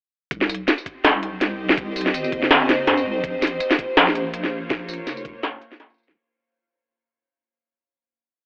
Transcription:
0.31 C2 C4, kick, closed hi-hat
0.40 C5, snare
0.47 G4, closed hi-hat, tambourine
0.55 closed hi-hat
0.68 snare, closed hi-hat, tambourine
0.78 tambourine
0.82 D#5
0.86 kick, closed hi-hat
1.04 C2, snare, closed hi-hat
1.23 closed hi-hat
1.41 snare, closed hi-hat
1.69 snare
1.77 kick, closed hi-hat
1.96 closed hi-hat, tambourine
2.01 closed hi-hat
2.06 snare
2.14 G1, closed hi-hat, tambourine
2.24 tambourine
2.32 kick, closed hi-hat
2.42 snare
2.51 snare, closed hi-hat
2.69 snare, closed hi-hat
2.87 G2, snare, closed hi-hat
2.97 tambourine
3.06 C2
3.24 A#1 A#3, kick, closed hi-hat
3.38 F4
3.42 snare, closed hi-hat, tambourine
3.47 C#5, closed hi-hat
3.60 closed hi-hat, tambourine
3.71 snare, tambourine
3.79 kick, closed hi-hat
3.97 A#1, snare, closed hi-hat
4.07 snare
4.15 closed hi-hat
4.34 closed hi-hat
4.44 snare
4.70 kick, snare, closed hi-hat
4.89 closed hi-hat, tambourine
4.94 closed hi-hat
5.07 F1, snare, closed hi-hat, tambourine
5.17 tambourine
5.25 kick, closed hi-hat
5.43 snare, closed hi-hat
5.62 closed hi-hat
5.72 snare
5.80 snare, closed hi-hat
5.90 tambourine
5.94 tambourine
5.98 tambourine
6.03 tambourine
6.08 C2, snare

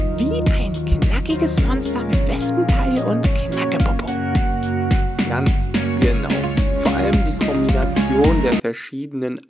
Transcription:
Already playing: D#2 D#3 F#3 D#4 F4 A#4 D#5
0.18 closed hi-hat
0.46 kick, snare, closed hi-hat
0.74 closed hi-hat
1.02 kick, snare, closed hi-hat
1.30 F#3 D#4 F4 C5, closed hi-hat
1.57 A#2 F3 G#3 C#4 F4 G#4 A#4, kick, snare, closed hi-hat
1.85 G#3 C#4 F4 A#4, closed hi-hat
2.13 C#5, kick, snare, closed hi-hat
2.41 F5, closed hi-hat
2.69 F5, kick, snare, closed hi-hat
2.96 D#5, closed hi-hat
3.24 C#5, kick, snare, closed hi-hat
3.52 F#2 C#3 A#3 C#4 F#4 C#5, closed hi-hat
3.80 F5, kick, snare, closed hi-hat
4.07 A#3 C#4 F#4 A#4 F#5, closed hi-hat
4.35 kick, snare, closed hi-hat
4.63 closed hi-hat
4.91 kick, snare, closed hi-hat
5.19 snare, closed hi-hat
5.46 kick, snare, closed hi-hat
5.74 A#3 C#4 F#4 C#5, snare, closed hi-hat
6.02 C#2 G#3 C#4 F4 C#5, kick, snare, closed hi-hat, tambourine, riser
6.30 G#3 C#4 F4 C#5, muted clean electric guitar stroke, snare, open hi-hat, tambourine
6.44 F4
6.57 D#4 C#5, kick, snare, closed hi-hat, tambourine
6.85 F5, muted clean electric guitar stroke, snare, open hi-hat, tambourine
6.99 C#4
7.13 C#4 F5, kick, snare, closed hi-hat, tambourine
7.27 muted clean electric guitar stroke, tambourine
7.41 D#5, snare, open hi-hat, tambourine
7.55 D#4, tambourine
7.69 F5, muted clean electric guitar stroke, kick, snare, closed hi-hat, tambourine
7.82 C#4
7.96 G#3 C#4 F4 C#5 G#5, snare, open hi-hat, tambourine
8.24 D#2 D#3 F#3 D#4 F4 A#4 A#5, kick, snare, closed hi-hat, tambourine
8.52 F#3 D#4 F4 A#4 D#5, muted clean electric guitar stroke, snare, open hi-hat, tambourine

